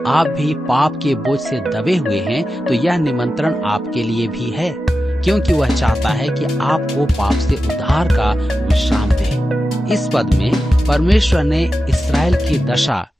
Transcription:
<<
  \new Staff \with { instrumentName = "Synth pluck" } { \time 4/4 \key cis \minor \tempo 4 = 149 r8 cis''8 r2 dis''8 e''8 | b'4 cis''8 dis''4 cis''4 b'8 | r8 dis''8 r2. | b'4 cis''8 dis''4 cis''4 b'8 |
r8 cis''8 r2 dis''8 e''8 | b'4 cis''8 dis''4 cis''4 b'8 | r8 dis''8 r2. | b'4 cis''8 dis''4 cis''4 b'8 | }
  \new Staff \with { instrumentName = "Clean electric guitar" } { \time 4/4 \key cis \minor <b cis''>8 e'2 e'4 cis''8 | a8 dis'2 dis'4 b'8 | a8 dis'2 dis'4 b'8 | b8 e'2 e'4 cis''8 |
b8 e'2 e'4 cis''8 | a8 dis'2 dis'4 b'8 | a8 dis'2 dis'4 b'8 | b8 e'2 e'4 cis''8 | }
  \new Staff \with { instrumentName = "Synth texture" } { \time 4/4 \key cis \minor <b e' cis''>1 | <a dis' b'>1~ | <a dis' b'>1 | <b e' cis''>1~ |
<b e' cis''>1 | <a dis' b'>1~ | <a dis' b'>1 | <b e' cis''>1 | }
  \new Staff \with { instrumentName = "Ambient pad" } { \time 4/4 \key cis \minor << { <e b gis'>1 | <fis b a'>1~ | <fis b a'>1 | <cis gis e'>1~ |
<cis gis e'>1 | <dis a fis'>1~ | <dis a fis'>1 | <cis gis e'>1 | } \\ { cis'1 | dis'1~ | dis'1 | b1~ |
b1~ | b1~ | b1~ | b1 | } >> }
  \new Staff \with { instrumentName = "808-style bass" } { \clef bass \time 4/4 \key cis \minor r1 | r1 | r1 | cis,4. cis,4 cis,8 cis4~ |
cis4. cis,4 cis,8 r8 cis,8 | b,,4. b,,4 a,,8 b,4~ | b,4. b,4 b,,4 b,,8 | cis,4. cis,4 cis,8 cis4 | }
  \new DrumStaff \with { instrumentName = "Drums" } \drummode { \time 4/4 r4 r4 r4 r4 | r4 r4 r4 r4 | r4 r4 r4 r4 | <hh bd>4 hh8 <hh bd>32 hh32 hh32 hh32 \tuplet 3/2 { sn16 r16 r16 <hh bd>16 hh16 hh16 } hh4 |
hh4 hh8 <hh bd>32 hh32 hh32 hh32 \tuplet 3/2 { sn16 r16 r16 <hh bd>16 hh16 hh16 } hh8 bd8 | <hh bd>4 hh8 <hh bd>32 hh32 hh32 hh32 \tuplet 3/2 { sn16 r16 r16 <hh bd>16 hh16 hh16 } hh4 | hh4 hh8 <hh bd>8 \tuplet 3/2 { sn16 r16 r16 <hh bd>16 hh16 hh16 } hh8 bd8 | <hh bd>4 hh8 <hh bd>32 hh32 hh32 hh32 \tuplet 3/2 { sn16 r16 r16 <hh bd>16 hh16 hh16 } hh4 | }
>>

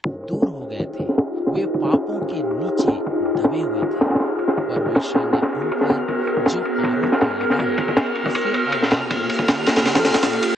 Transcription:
<<
  \new Staff \with { instrumentName = "Synth texture" } { \time 4/4 \key aes \lydian \tempo 4 = 159 f'''1~ | f'''1~ | f'''1~ | f'''1~ |
f'''1~ | f'''1~ | f'''1 | }
  \new Staff \with { instrumentName = "Ambient pad" } { \time 4/4 \key aes \lydian <ees' f' g' aes'>1~ | <ees' f' g' aes'>1~ | <ees' f' g' aes'>1 | <ces' ges' bes'>1~ |
<ces' ges' bes'>1~ | <ces' ges' bes'>2 <bes f' g' a'>2~ | <bes f' g' a'>1 | }
  \new DrumStaff \with { instrumentName = "Drums" } \drummode { \time 4/4 <bd cymr>8 cymr16 bd16 <cymr sn>8 cymr8 <bd cymr>8 <bd cymr>16 sn16 <cymr sn>16 cymr16 cymr16 sn16 | <bd cymr>8 <bd cymr>16 bd16 <cymr sn>16 cymr16 cymr16 bd16 cymr8 cymr8 cymr16 sn16 <cymr sn>8 | <bd cymr>8 cymr16 bd16 <cymr sn>8 cymr8 <bd cymr>8 <cymr sn>32 <cymr sn>32 <cymr sn>32 <cymr sn>32 <cymr sn>16 cymr16 cymr16 sn16 | <bd cymr>8 <bd cymr>16 bd16 <cymr sn>16 cymr16 <cymr sn>16 cymr16 <cymr sn>16 <cymr sn>16 cymr16 cymr16 cymr16 sn16 <cymr sn>8 |
<bd cymr>8 cymr16 bd16 <cymr sn>8 cymr8 <bd cymr>8 <bd cymr>16 sn16 <cymr sn>16 cymr16 cymr16 sn16 | <bd cymr>8 <bd cymr>16 bd16 <cymr sn>16 cymr16 cymr16 bd16 cymr8 cymr8 cymr16 sn16 <cymr sn>8 | <bd cymr>8 cymr16 bd16 <cymr sn>8 <cymr sn>16 <cymr sn>16 <cymr sn>16 <cymr sn>16 <cymr sn>16 <cymr sn>16 <cymr sn>16 cymr16 cymr8 | }
>>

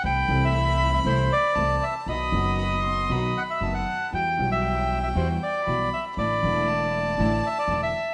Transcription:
<<
  \new Staff \with { instrumentName = "Violin" } { \time 4/4 \key a \dorian \tempo 4 = 118 b''2. a''4 | b''4 b''8 c'''8 b''4 a''4 | g''2. b''4 | b''4 a''2. | }
  \new Staff \with { instrumentName = "Bandoneon" } { \time 4/4 \key a \dorian g''8. e''4 e''16 c''8 d''4 e''8 | dis''2~ dis''8 fis''16 e''8 fis''8. | g''8. e''4 e''16 c''8 d''4 e''8 | d''2~ d''8 e''16 d''8 e''8. | }
  \new Staff \with { instrumentName = "String section" } { \time 4/4 \key a \dorian <a c' e'>8 <a c' e'>4. <a c' e'>8 r8 <a c' e'>8 r8 | <b dis' fis'>8 <b dis' fis'>4. <b dis' fis'>8 r8 <b dis' fis'>8 r8 | <g e' fis'>8 <fis g e'>4. <g e' fis'>8 r8 <g e' fis'>8 r8 | <a d' e'>8 <a d' e'>4. <a d' e'>8 r8 <a d' e'>8 r8 | }
  \new Staff \with { instrumentName = "Grand piano" } { \clef bass \time 4/4 \key a \dorian <c, c e a c' a'>8 <c, c e a c' a'>4. <c, c e a c' a'>8 r8 <c, c e a c' a'>8 r8 | <b,, b, dis fis b fis'>8 <fis,, fis, dis fis b fis'>4. <b,, b, dis fis b fis'>8 r8 <fis,, fis, dis fis b fis'>8 r8 | <e, e g b fis'>8 <b,, b, e fis g b>4. <e, e g b fis'>8 r8 <b,, b, e g b fis'>8 r8 | <a,, a, d e a e'>8 <e,, e, d e a e'>4. <a,, a, d e a e'>8 r8 <e,, e, d e a e'>8 r8 | }
  \new Staff \with { instrumentName = "Upright bass" } { \clef bass \time 4/4 \key a \dorian c,8 c,4. c,8 r8 c,8 r8 | b,,8 fis,,4. b,,8 r8 fis,,8 r8 | e,8 b,,4. e,8 r8 b,,8 r8 | a,,8 e,,4. a,,8 r8 e,,8 r8 | }
>>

